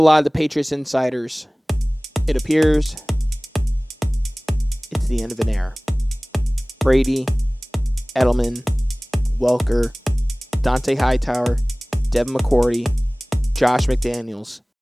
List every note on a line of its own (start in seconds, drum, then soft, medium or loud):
1.69 kick loud
1.69 closed hi-hat medium
1.81 closed hi-hat soft
2.04 closed hi-hat soft
2.16 kick loud
2.16 closed hi-hat medium
2.27 closed hi-hat soft
2.39 closed hi-hat medium
2.51 closed hi-hat soft
2.62 kick loud
2.62 closed hi-hat medium
2.74 closed hi-hat soft
2.86 closed hi-hat medium
2.97 closed hi-hat soft
3.09 kick loud
3.09 closed hi-hat medium
3.21 closed hi-hat soft
3.32 closed hi-hat medium
3.44 closed hi-hat soft
3.55 kick loud
3.55 closed hi-hat medium
3.67 closed hi-hat soft
3.90 closed hi-hat soft
4.02 kick loud
4.02 closed hi-hat medium
4.14 closed hi-hat soft
4.25 closed hi-hat medium
4.37 closed hi-hat soft
4.48 kick loud
4.48 closed hi-hat medium
4.60 closed hi-hat soft
4.72 closed hi-hat medium
4.83 closed hi-hat soft
4.95 kick loud
4.95 closed hi-hat medium
5.07 closed hi-hat soft
5.18 closed hi-hat medium
5.30 closed hi-hat soft
5.42 kick loud
5.42 closed hi-hat medium
5.53 closed hi-hat soft
5.76 closed hi-hat soft
5.88 kick loud
5.88 closed hi-hat medium
6.00 closed hi-hat soft
6.11 closed hi-hat medium
6.23 closed hi-hat soft
6.35 kick loud
6.35 closed hi-hat medium
6.46 closed hi-hat soft
6.58 closed hi-hat medium
6.69 closed hi-hat soft
6.81 kick loud
6.81 closed hi-hat medium
6.93 closed hi-hat soft
7.04 closed hi-hat medium
7.16 closed hi-hat soft
7.28 kick loud
7.28 closed hi-hat medium
7.39 closed hi-hat soft
7.63 closed hi-hat soft
7.74 kick loud
7.74 closed hi-hat medium
7.86 closed hi-hat soft
7.97 closed hi-hat medium
8.09 closed hi-hat soft
8.21 kick loud
8.21 closed hi-hat medium
8.32 closed hi-hat soft
8.44 closed hi-hat medium
8.56 closed hi-hat soft
8.67 kick loud
8.67 closed hi-hat medium
8.79 closed hi-hat soft
8.90 closed hi-hat medium
9.02 closed hi-hat soft
9.14 kick loud
9.14 closed hi-hat medium
9.25 closed hi-hat soft
9.48 closed hi-hat soft
9.60 kick loud
9.60 closed hi-hat medium
9.72 closed hi-hat soft
9.83 closed hi-hat medium
9.95 closed hi-hat soft
10.06 kick loud
10.06 closed hi-hat medium
10.18 closed hi-hat soft
10.30 closed hi-hat medium
10.41 closed hi-hat soft
10.53 kick loud
10.53 closed hi-hat medium
10.65 closed hi-hat soft
10.76 closed hi-hat medium
10.88 closed hi-hat soft
11.00 kick loud
11.00 closed hi-hat medium
11.11 closed hi-hat soft
11.35 closed hi-hat soft
11.46 kick loud
11.46 closed hi-hat medium
11.58 closed hi-hat soft
11.70 closed hi-hat medium
11.81 closed hi-hat soft
11.93 kick loud
11.93 closed hi-hat medium
12.04 closed hi-hat soft
12.16 closed hi-hat medium
12.28 closed hi-hat soft
12.39 kick loud
12.39 closed hi-hat medium
12.51 closed hi-hat soft
12.63 closed hi-hat medium
12.74 closed hi-hat soft
12.86 kick loud
12.86 closed hi-hat medium
12.98 closed hi-hat soft
13.21 closed hi-hat soft
13.32 kick loud
13.32 closed hi-hat medium
13.44 closed hi-hat soft
13.56 closed hi-hat medium
13.67 closed hi-hat soft
13.79 kick loud
13.79 closed hi-hat medium
13.91 closed hi-hat soft
14.02 closed hi-hat medium
14.14 closed hi-hat soft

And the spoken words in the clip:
lot of the Patriots insiders, it appears it's the end of an era. Brady, Edelman, Welker, Dont'a Hightower, Devin McCourty, Josh McDaniels,